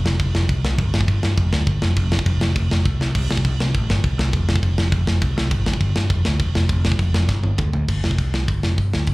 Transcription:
0.04 F1, snare
0.20 F1, kick, crash
0.34 F1, snare
0.49 C2, kick, crash
0.64 C2, snare
0.78 G1, kick, crash
0.94 G1, snare
1.01 kick
1.08 G1, kick, crash
1.23 G2, snare
1.37 F1, kick, crash
1.53 D2, snare
1.67 G1, kick, crash
1.82 F1, snare
1.96 F1, kick, crash
2.12 snare
2.19 kick
2.26 F1, kick, crash
2.41 F1, snare
2.56 F1, kick, crash
2.70 F1, snare
2.85 C2, kick, crash
3.00 C2, snare
3.15 C2, kick, crash
3.29 C2, snare
3.37 kick
3.45 C2, kick, crash
3.59 C3, snare
3.74 A1, kick, crash
3.89 G1, snare
4.04 C2, kick, crash
4.18 C2, snare
4.33 F1, kick, crash
4.49 snare
4.56 kick
4.63 F1, kick, crash
4.78 F1, snare
4.92 F1, kick, crash
5.07 F1, snare
5.22 C2, kick, crash
5.36 C2, snare
5.51 G1, kick, crash
5.66 G1, snare
5.73 kick
5.81 G1, kick, crash
5.96 G2, snare
6.10 F1, kick, crash
6.25 D2, snare
6.40 E1, kick, crash
6.54 F1, snare
6.69 F1, kick, crash
6.85 snare
6.92 kick
6.99 F1, kick, crash
7.14 F1, snare
7.29 G1, kick, snare
7.43 G1, high tom
7.58 D2, kick, mid tom
7.73 D2, floor tom
7.88 G1, kick, crash
8.03 F1, snare
8.11 kick
8.18 C2, kick, open hi-hat
8.34 snare
8.48 G1, kick, open hi-hat
8.63 F1, snare
8.78 G1, kick, open hi-hat
8.93 D2, snare
9.07 G1, kick, open hi-hat

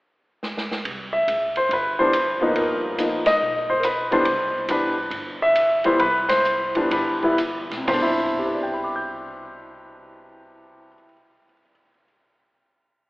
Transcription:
0.43 snare
0.57 snare
0.71 snare
0.85 C2, ride
1.13 E5
1.27 C#2, hi-hat pedal, ride
1.56 C5, ride
1.69 G1 B4, ride
1.99 E3 G3 B3 D4 C5
2.13 hi-hat pedal, ride
2.40 F#1 F3 A#3 B3 D#4
2.54 G1 A#4, ride
2.98 F3 A#3 B3 D#4, hi-hat pedal, ride
3.11 A#1
3.25 F1 D#5, snare, ride
3.40 B1
3.70 C5
3.80 A#4, hi-hat pedal, ride
3.85 B4
4.11 E3 G3 B3 D4 C5, ride
4.25 C2, ride
4.68 E3 G3 B3 D4 B4, hi-hat pedal, ride
5.10 G1, ride
5.42 E5
5.55 hi-hat pedal, ride
5.84 E3 G3 B3 E4 C5, ride
5.98 C2 B4, ride
6.29 C5, snare, ride
6.44 hi-hat pedal
6.75 E3 G3 B3 D4, ride
6.91 G1 B4, ride
7.23 E3 G3 B3 E4, kick
7.38 hi-hat pedal, ride
7.70 B1, snare, ride
7.77 C3
7.85 C2 B2 C5, kick, floor tom, open hi-hat
7.94 D4
8.02 E4
8.39 G4
8.46 B4
8.54 D5
8.63 G5
8.74 B5
8.84 D6
8.96 G6

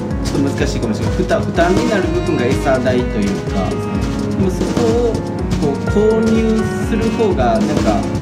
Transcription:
Already playing: G#2 F3 B3
0.10 C#4, kick, closed hi-hat
0.23 closed hi-hat
0.35 F3, closed hi-hat
0.47 closed hi-hat
0.59 G#3, kick, closed hi-hat
0.71 closed hi-hat
0.82 B3, closed hi-hat
0.95 closed hi-hat
1.07 B4, kick, closed hi-hat
1.19 closed hi-hat
1.31 G#3, closed hi-hat
1.43 closed hi-hat
1.55 G#2 F#3 D#4, kick, closed hi-hat
1.67 closed hi-hat
1.78 B3, closed hi-hat
1.91 closed hi-hat
1.97 F#4
2.02 D#4 F4, kick, closed hi-hat
2.15 closed hi-hat
2.27 F#3, closed hi-hat
2.39 closed hi-hat
2.51 G#3 D#4, kick, closed hi-hat
2.63 closed hi-hat
2.75 B3, closed hi-hat
2.86 closed hi-hat
2.98 B4, kick, closed hi-hat
3.10 closed hi-hat
3.22 G#3, closed hi-hat
3.35 closed hi-hat
3.47 G#2 C#4 G#4, kick, closed hi-hat
3.59 closed hi-hat
3.71 A#3 G#4, closed hi-hat
3.83 closed hi-hat
3.95 C#4, kick, closed hi-hat
4.07 closed hi-hat
4.19 G#3, closed hi-hat
4.31 closed hi-hat
4.43 F3, kick, closed hi-hat
4.55 closed hi-hat
4.67 A#3, closed hi-hat
4.79 closed hi-hat
4.90 C#4, kick, closed hi-hat
5.03 closed hi-hat
5.14 F3, closed hi-hat
5.27 closed hi-hat
5.33 G#3
5.39 G#2 F#3, kick, closed hi-hat
5.50 closed hi-hat
5.62 A#3, closed hi-hat
5.75 closed hi-hat
5.87 F3 A#4, kick, closed hi-hat
5.99 closed hi-hat
6.11 F#3, closed hi-hat
6.23 closed hi-hat
6.35 F#3 F#4, kick, closed hi-hat
6.47 closed hi-hat
6.59 F#4, closed hi-hat
6.71 closed hi-hat
6.83 A#3 C#4, kick, closed hi-hat
6.95 closed hi-hat
7.07 F#3, closed hi-hat
7.19 closed hi-hat
7.30 G#2 F3 G#3, kick, closed hi-hat
7.43 closed hi-hat
7.55 B3, closed hi-hat
7.67 closed hi-hat
7.79 C#4, kick, closed hi-hat
7.91 closed hi-hat
8.03 F3, closed hi-hat
8.15 closed hi-hat

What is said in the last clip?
ちょっと難しいかもしれない負担負担になる部分が餌代というかそうですねでもそこをこう購入する方がなんか